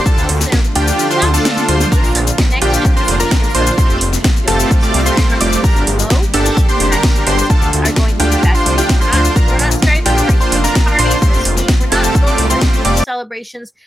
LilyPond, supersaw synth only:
\new Staff \with { instrumentName = "Supersaw synth" } { \time 4/4 \key f \major \tempo 4 = 129 <d' f' a'>8 r4 <d' f' g'>8. <d' f' c''>8 <d' f' a'>8. <d' f' c''>8 | <d' f' bes'>8 r4 <d' f' g'>8. <d' f' c''>8 <d' f' bes'>8. <d' f' c''>8 | <a c' f' g' c''>8 r4 <a c' f' g' a'>8. <a c' f' g' d''>8 <a c' f' g' c''>8. <a c' f' g' d''>8 | <d' g' bes'>8 r4 <d' g' a'>8. <d' g' c''>8 <d' g' bes'>8. <d' g' c''>8 |
<d' f' a'>8 r4 <d' f' g'>8. <d' f' c''>8 <d' f' g'>8 <d' f' c''>16 <d' f' c''>8 | <d' f' bes'>8 r4 <d' f' g'>8. <d' f' c''>8 <d' f' bes'>8. <d' f' c''>8 | <a c' f' g' c''>8 r4 <a c' f' g' a'>8. <a c' f' g' d''>8 <a c' f' g' c''>8. <a c' f' g' d''>8 | }